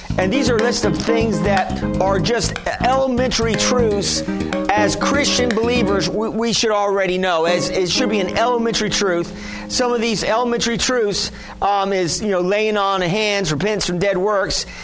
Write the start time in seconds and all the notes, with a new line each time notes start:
0.10 G#1
0.22 D#4 C5, closed hi-hat
0.34 G#3 D#4 C5
0.47 G#1, closed hi-hat
0.59 G#3 D#4 C5, finger snap
0.71 closed hi-hat
0.83 C2 G#3 D#4 C5
0.96 closed hi-hat
1.08 G#3 D#4 C5
1.20 G#1, closed hi-hat
1.33 G#3 D#4 C5
1.45 G#1, closed hi-hat
1.57 finger snap
1.70 C2, closed hi-hat
1.82 F#1 G#3 D#4 C5
1.94 G1, closed hi-hat
2.06 G#1
2.19 closed hi-hat
2.43 G#1, closed hi-hat
2.56 finger snap
2.68 closed hi-hat
2.80 A#1
2.92 closed hi-hat
3.17 C2, closed hi-hat
3.42 G#1, closed hi-hat
3.54 G#2 G#3 D#4 C5, finger snap
3.66 closed hi-hat
3.79 G#1
3.91 D2, closed hi-hat
4.03 D#2
4.15 D#4 C#5, closed hi-hat
4.28 G3 D#4 G4
4.40 D#2, closed hi-hat
4.52 G3 D#4 C#5, finger snap
4.65 closed hi-hat
4.77 G2 G3 D#4 C5
4.89 closed hi-hat
5.01 G3 D#4 C#5
5.14 D#2, closed hi-hat
5.26 G3 D#4 C#5
5.38 D#2, closed hi-hat
5.51 finger snap
5.63 F2, closed hi-hat
5.75 C#2 G3 D#4 C#5
5.88 D2, closed hi-hat
7.47 G3 D#4 C#5
7.95 G#3 D#4
7.99 C5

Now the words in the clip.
and these are a list of things that are just elementary truths as Christian believers, we, we, should already know. As it should be an elementary truth. Some of these elementary truths um, is you know laying on of hands, repentance from dead works.